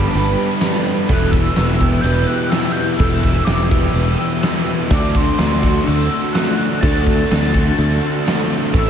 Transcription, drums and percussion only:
0.13 crash medium
0.61 snare loud
0.61 crash medium
1.08 kick loud
1.08 crash medium
1.33 kick medium
1.56 snare loud
1.56 crash medium
1.81 kick medium
2.04 crash medium
2.51 snare loud
2.51 crash medium
2.99 kick loud
2.99 crash medium
3.24 kick medium
3.24 snare soft
3.47 snare loud
3.47 crash medium
3.71 kick medium
3.95 crash medium
4.43 snare loud
4.43 crash medium
4.90 kick loud
4.90 crash medium
5.15 kick medium
5.38 snare loud
5.38 crash medium
5.63 kick medium
5.87 crash medium
6.34 snare loud
6.34 crash medium
6.83 kick loud
6.83 crash medium
7.07 kick medium
7.31 snare loud
7.31 crash medium
7.54 kick medium
7.78 crash medium
8.27 snare loud
8.27 crash medium
8.74 kick loud
8.74 crash medium

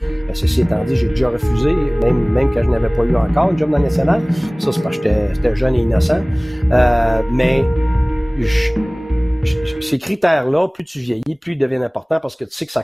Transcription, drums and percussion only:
0.09 ride medium
0.29 ride soft
0.42 kick medium
0.42 ride medium
0.62 snare loud
0.76 ride medium
0.95 kick loud
1.09 open hi-hat medium
1.43 kick loud
1.43 ride medium
1.77 ride medium
1.95 ride soft
2.09 snare loud
2.09 ride medium
2.28 kick loud
2.43 ride medium
2.62 kick loud
2.76 ride medium
3.09 snare loud
3.09 ride medium
3.29 snare loud
3.29 ride medium
3.43 snare loud
3.43 ride medium
3.76 snare medium
3.76 ride medium
3.95 snare loud
3.95 ride medium
4.09 snare loud
4.09 ride medium
4.29 snare loud
4.29 ride medium
4.43 snare loud
4.43 ride medium
4.62 snare loud
4.62 ride medium
4.76 snare loud
4.76 ride medium
4.96 snare soft
5.10 snare soft
5.10 ride medium
5.44 ride medium
5.62 ride soft
5.76 kick medium
5.76 ride medium
5.96 snare loud
6.10 snare loud
6.10 ride medium
6.29 kick medium
6.43 ride medium
6.62 kick medium
6.76 kick loud
6.76 ride medium
7.10 ride medium
7.29 ride soft
7.43 snare loud
7.43 ride medium
7.62 kick medium
7.76 ride medium
7.95 kick loud
8.09 ride medium
8.43 ride medium
8.61 ride soft
8.75 snare loud
8.75 ride medium
9.09 ride medium
9.43 kick loud
9.43 ride medium
9.77 ride medium

